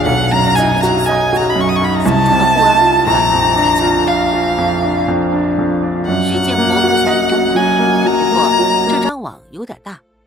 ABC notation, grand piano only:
X:1
M:3/4
L:1/16
Q:1/4=60
K:Ebm
V:1 name="Grand piano"
=B,,, ^F,, ^D ^F ^d F F,, D =C,, =C, E =F | B,,, F,, =D F f F F,, D F,, D F,, D | G,, G, B, G e G G, B, G, B, G, B, |]